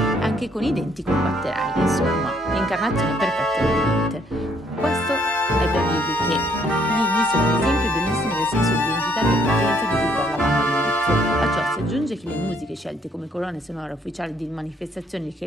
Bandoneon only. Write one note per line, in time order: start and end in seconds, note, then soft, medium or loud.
0.00 0.13 A4 medium
0.00 0.13 D5 medium
0.00 0.13 F5 loud
1.09 1.97 C4 medium
1.09 1.97 D4 medium
1.09 1.20 A4 medium
1.33 1.43 A#4 medium
1.57 1.67 C5 medium
1.80 2.00 D5 medium
2.03 2.90 E4 medium
2.03 2.91 G#4 medium
2.03 2.15 B4 medium
2.27 2.37 C#5 medium
2.51 2.70 B4 medium
2.75 2.84 D#5 medium
2.95 3.17 A4 medium
2.95 3.17 C#5 medium
2.95 3.07 E5 loud
3.18 4.06 A4 medium
3.18 4.07 C#5 medium
3.18 3.84 E5 loud
4.82 5.71 F4 medium
4.82 5.71 A4 medium
4.82 5.72 C5 medium
5.76 6.64 G#4 medium
5.76 6.64 A#4 medium
5.76 5.80 D5 medium
5.87 5.97 G5 medium
6.68 7.57 G4 medium
6.68 7.57 A#4 medium
6.68 6.89 D#5 medium
6.89 7.00 F5 medium
7.14 7.25 G5 loud
7.38 7.61 D#5 medium
7.61 8.49 G4 medium
7.61 8.49 C5 medium
7.61 7.67 E5 medium
7.75 7.85 G5 medium
8.55 9.43 D4 medium
8.55 8.75 A4 medium
8.78 8.98 G4 medium
9.01 9.11 D5 loud
9.25 9.34 C5 medium
9.47 10.35 E4 medium
9.47 10.35 G4 medium
9.47 9.68 C#5 loud
9.70 9.80 D5 medium
9.93 10.03 E5 loud
10.15 10.25 C#5 medium
10.38 11.75 F4 medium
10.38 11.75 A4 medium
10.38 11.75 D5 loud